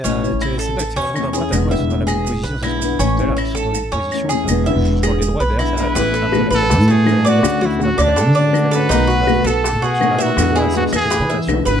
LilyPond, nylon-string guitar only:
\new Staff \with { instrumentName = "Nylon-string guitar" } { \time 4/4 \key a \major \tempo 4 = 163 <e a cis' e'>8 <a cis' e'>4. r4 <e a cis' e'>8 <a cis' e'>8 | <b, d gis b e'>8 <d gis b e'>4. r4 <d gis b e'>8 <d gis b e'>8 | <e a cis' e'>8 <a cis' e'>4. r4 <e a cis' e'>8 <a cis' e'>8 | <b, d gis b e'>8 <d gis b e'>4. r4 <d gis b e'>8 <d gis b e'>8 |
<e a b e'>4 <e a b e'>8 <a b e'>8 r8 <a b e'>8 <e a b e'>8 <a b e'>8 | <d a cis' fis'>4 <d a cis' fis'>8 <a cis' fis'>8 r8 <a cis' fis'>8 <d a cis' fis'>8 <a cis' fis'>8 | <b, dis a b fis'>4 <b, dis a b fis'>8 <a b fis'>8 r8 <a b fis'>8 <dis a b fis'>8 <dis a b fis'>8 | <b, d gis b e'>4 <b, d gis b e'>8 <gis b e'>8 r8 <gis b e'>8 <d gis b e'>8 <d gis b e'>8 | }